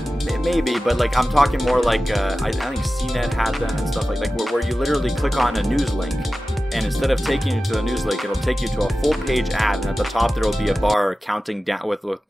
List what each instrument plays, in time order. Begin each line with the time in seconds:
Already playing: wobble bass G1, harp A4 D5 E5 G5, analog synth pad G5
0.06 fm electric piano A#3 D4 F4 A4, open hi-hat
0.20 closed hi-hat, tambourine
0.29 fm electric piano C4 E4 F4 A4, harp C5, analog synth pad G5, kick, closed hi-hat, tambourine
0.44 tambourine
0.53 wobble bass D1, cross-stick, open hi-hat
0.67 fm electric piano C4 E4 F4 A4, harp C5, closed hi-hat, tambourine
0.76 clap, tambourine
0.90 wobble bass A1, closed hi-hat, tambourine
0.99 harp C5, kick, open hi-hat
1.13 wobble bass D1, closed hi-hat, tambourine
1.22 closed hi-hat, tambourine
1.36 fm electric piano C4 E4 F4 D5, tambourine
1.45 wobble bass D1, fm electric piano C4 E4 F4 A4, harp A4, kick, cross-stick, open hi-hat
1.60 fm electric piano C4 E4 F4 A4, closed hi-hat, tambourine
1.69 clap, tambourine
1.83 wobble bass D1, cross-stick, closed hi-hat, tambourine
1.92 fm electric piano C4 E4 F4 A4, open hi-hat
2.06 closed hi-hat, tambourine
2.15 fm electric piano C4 E4 F4 A4, kick, closed hi-hat, tambourine
2.30 tambourine
2.39 wobble bass D1, harp G4, cross-stick, open hi-hat
2.53 fm electric piano C4 E4 F4 A4, kick, closed hi-hat, tambourine
2.62 clap, tambourine
2.76 wobble bass A1, harp C5, closed hi-hat, tambourine
2.85 kick, open hi-hat
2.99 wobble bass D1, closed hi-hat, tambourine
3.08 harp E5, closed hi-hat, tambourine
3.22 fm electric piano C4 E4 F4 D5, tambourine
3.32 wobble bass D1, fm electric piano C4 E4 F4 A4, kick, cross-stick, open hi-hat
3.46 fm electric piano C4 D4 F4 A4, harp F5, closed hi-hat, tambourine
3.55 clap, tambourine
3.69 wobble bass G1, cross-stick, closed hi-hat, tambourine
3.78 fm electric piano A#3 D4 F4 A4, open hi-hat
3.92 closed hi-hat, tambourine
4.01 fm electric piano A#3 D4 F4 A4, harp D5, kick, closed hi-hat, tambourine
4.16 tambourine
4.25 wobble bass G1, cross-stick, open hi-hat
4.39 fm electric piano A#3 D4 F4 A4, harp D5, closed hi-hat, tambourine
4.48 clap, tambourine
4.62 wobble bass D2, closed hi-hat, tambourine
4.71 harp D5, kick, open hi-hat
4.85 wobble bass G1, closed hi-hat, tambourine
4.94 closed hi-hat, tambourine
5.08 fm electric piano A#3 D4 F4 C5, tambourine
5.17 wobble bass G1, fm electric piano A#3 D4 F4 A4, harp C5, kick, cross-stick, open hi-hat
5.32 fm electric piano A#3 D4 F4 A4, closed hi-hat, tambourine
5.41 clap, tambourine
5.55 wobble bass G1, cross-stick, closed hi-hat, tambourine
5.64 fm electric piano A#3 D4 F4 A4, open hi-hat
5.79 closed hi-hat, tambourine
5.87 fm electric piano A#3 D4 F4 A4, kick, closed hi-hat, tambourine
6.02 tambourine
6.10 wobble bass G1, harp A4, cross-stick, open hi-hat
6.25 fm electric piano A#3 D4 F4 A4, kick, closed hi-hat, tambourine
6.34 clap, tambourine
6.48 wobble bass D2, harp G4, closed hi-hat, tambourine
6.57 kick, open hi-hat
6.71 wobble bass G1, closed hi-hat, tambourine
6.80 harp G4, closed hi-hat, tambourine
6.94 fm electric piano A#3 D4 F4 C5, tambourine
7.04 wobble bass G1, kick, cross-stick, open hi-hat
7.17 harp G4, closed hi-hat, tambourine
7.27 fm electric piano A#3 D4 F4 A4, clap, tambourine
7.41 wobble bass G2, cross-stick, closed hi-hat, tambourine
7.50 fm electric piano A#3 D4 F4 A4, open hi-hat
7.65 closed hi-hat, tambourine
7.73 fm electric piano C4 E4 F4 A4, harp C5, kick, closed hi-hat, tambourine
7.88 tambourine
7.97 wobble bass D1, cross-stick, open hi-hat
8.10 fm electric piano C4 E4 F4 A4, harp C5, closed hi-hat, tambourine
8.20 clap, tambourine
8.34 wobble bass A1, closed hi-hat, tambourine
8.43 harp C5, kick, open hi-hat
8.57 wobble bass D1, closed hi-hat, tambourine
8.67 closed hi-hat, tambourine
8.81 fm electric piano C4 E4 F4 D5, tambourine
8.89 wobble bass D1, fm electric piano C4 E4 F4 A4, harp A4, kick, cross-stick, open hi-hat
9.04 fm electric piano C4 E4 F4 A4, closed hi-hat, tambourine
9.13 clap, tambourine
9.27 wobble bass D1, cross-stick, closed hi-hat, tambourine
9.36 fm electric piano C4 E4 F4 A4, open hi-hat
9.50 closed hi-hat, tambourine
9.59 fm electric piano C4 E4 F4 A4, kick, closed hi-hat, tambourine
9.73 tambourine
9.82 wobble bass D1, harp G4, cross-stick, open hi-hat
9.97 fm electric piano C4 E4 F4 A4, kick, closed hi-hat, tambourine
10.06 clap, tambourine
10.20 wobble bass A1, harp C5, closed hi-hat, tambourine
10.29 kick, open hi-hat
10.43 wobble bass D1, closed hi-hat, tambourine
10.52 harp E5, closed hi-hat, tambourine
10.67 fm electric piano C4 E4 F4 D5, tambourine
10.76 wobble bass D1, fm electric piano C4 E4 F4 A4, kick, cross-stick, open hi-hat
10.89 fm electric piano C4 D4 F4 A4, harp F5, closed hi-hat, tambourine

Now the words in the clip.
Maybe, but like I'm talking more like uh, I, I think CNET had them and stuff like like where, where you literally click on a news link, and instead of taking you to the news link, it'll take you to a full page ad, and at the top there will be a bar counting down with with